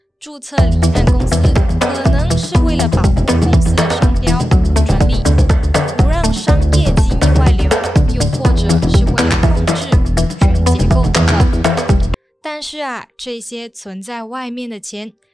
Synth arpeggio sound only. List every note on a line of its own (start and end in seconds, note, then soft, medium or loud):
0.58 0.70 E3 loud
0.83 0.90 E3 medium
1.07 1.19 B3 medium
1.32 1.39 E3 medium
1.56 1.69 G3 medium
1.81 1.88 B3 medium
2.06 2.17 E3 loud
2.30 2.37 E3 medium
2.55 2.67 B3 medium
2.79 2.86 E3 medium
3.04 3.16 G3 medium
3.28 3.35 B3 medium
3.53 3.65 E3 loud
3.77 3.85 E3 medium
4.02 4.14 B3 medium
4.27 4.34 E3 medium
4.51 4.64 F#3 medium
4.76 4.83 A3 medium
5.00 5.12 D3 loud
5.25 5.32 D3 medium
5.50 5.62 A3 medium
5.74 5.81 D3 medium
5.99 6.11 F#3 medium
6.23 6.30 A3 medium
6.48 6.60 D3 loud
6.73 6.80 D3 medium
6.97 7.10 A3 medium
7.22 7.29 D3 medium
7.47 7.59 F#3 medium
7.71 7.78 A3 medium
7.96 8.07 D3 loud
8.20 8.27 D3 medium
8.45 8.57 B3 medium
8.69 8.76 E3 medium
8.94 9.06 G3 medium
9.19 9.26 B3 medium
9.43 9.55 E3 loud
9.68 9.75 E3 medium
9.92 10.05 B3 medium
10.17 10.24 E3 medium
10.42 10.54 G3 medium
10.66 10.73 B3 medium
10.91 11.02 E3 medium
11.15 11.22 E3 medium
11.40 11.52 B3 medium
11.64 11.71 E3 medium
11.89 12.01 G3 medium